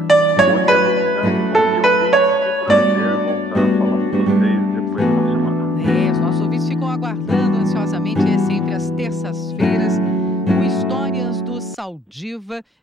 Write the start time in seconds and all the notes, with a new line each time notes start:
Already playing: E3 G3 B3 D4 F#4
0.10 D5
0.37 F#3 A3 C#4 E4 F#4 C#5
0.68 B4
1.23 F#3 A3 C#4 E4 F#4
1.55 A4
1.84 B4
2.13 C#5
2.67 G3 A3 B3 D4 F#4 D5
3.55 G3 A3 B3 D4 F#4
4.12 G3 A3 B3 D4 F#4
4.26 G3 A3 B3 D4 G4
4.98 E3 A3 B3 D4 F#4
5.84 E3 A3 B3 D4 F#4
7.29 E3 G3 B3 D4 F#4
8.15 E3 G3 B3 D4 F#4
9.60 F#3 A3 C#4 E4 F#4
10.46 F#3 A3 C#4 E4 F#4